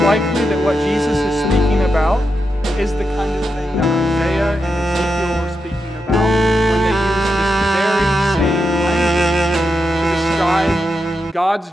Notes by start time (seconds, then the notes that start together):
Already playing: D2 E3 A3
0.00 C4 D4 E4
0.34 D3, brush sweep, snare, hi-hat pedal
1.13 G#1
1.44 G3 A3
1.49 G1 B3 D4, brush sweep, snare
1.55 F4
2.64 brush sweep, snare, hi-hat pedal
2.69 D3
3.42 snare
3.74 G3 B3
3.79 C2 E3 C4 D4, brush sweep
3.84 E4
4.62 F3
4.95 brush sweep, snare, hi-hat pedal
5.33 D2
5.71 A#1
6.08 A1 G3 A3 C#4 F4, brush sweep
6.13 A3 E4
6.92 G3
7.24 brush sweep, snare, hi-hat pedal
7.61 E2
7.99 C#2
8.35 D2 E3
8.39 D3 F3 A3 C4 D4 E4, brush sweep
9.53 E3, brush sweep, snare, hi-hat pedal
10.30 snare
10.68 G1, brush sweep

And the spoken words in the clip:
likely that what Jesus is speaking about is the kind of thing that Isaiah and Ezekiel were speaking about when they used this very same language to describe God's